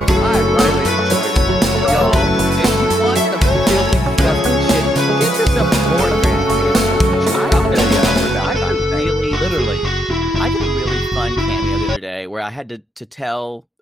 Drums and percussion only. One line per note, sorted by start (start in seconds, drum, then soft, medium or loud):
0.08 kick loud
0.08 closed hi-hat medium
0.34 closed hi-hat medium
0.59 snare medium
0.59 closed hi-hat medium
0.59 tambourine medium
0.85 closed hi-hat medium
1.10 closed hi-hat medium
1.23 closed hi-hat medium
1.36 kick medium
1.36 closed hi-hat medium
1.62 snare loud
1.62 closed hi-hat medium
1.62 tambourine medium
1.88 closed hi-hat medium
2.13 kick loud
2.13 closed hi-hat medium
2.39 closed hi-hat medium
2.52 closed hi-hat soft
2.64 snare loud
2.64 closed hi-hat medium
2.64 tambourine medium
2.90 closed hi-hat medium
3.16 closed hi-hat medium
3.41 kick medium
3.41 closed hi-hat medium
3.67 snare loud
3.67 closed hi-hat medium
3.67 tambourine medium
3.93 kick loud
3.93 closed hi-hat medium
4.18 kick loud
4.18 closed hi-hat medium
4.44 closed hi-hat medium
4.69 snare loud
4.69 closed hi-hat loud
4.69 tambourine medium
4.96 closed hi-hat medium
5.21 closed hi-hat medium
5.34 closed hi-hat medium
5.46 kick medium
5.46 closed hi-hat medium
5.72 snare loud
5.72 closed hi-hat medium
5.72 tambourine medium
5.98 closed hi-hat medium
6.23 kick loud
6.23 closed hi-hat medium
6.50 closed hi-hat medium
6.75 snare loud
6.75 closed hi-hat loud
6.75 tambourine medium
7.00 kick loud
7.00 closed hi-hat medium
7.27 closed hi-hat medium
7.52 kick medium
7.52 closed hi-hat medium
7.77 snare medium
7.91 snare medium
8.03 snare loud
8.16 snare medium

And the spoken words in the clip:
I really enjoyed it. Y'all, if you want some filthy, disgusting shit, get yourself a porn granny cameo. She'll I come a- for you for Valentine's Day. really Literally. I did a really fun cameo the other day where I had to to tell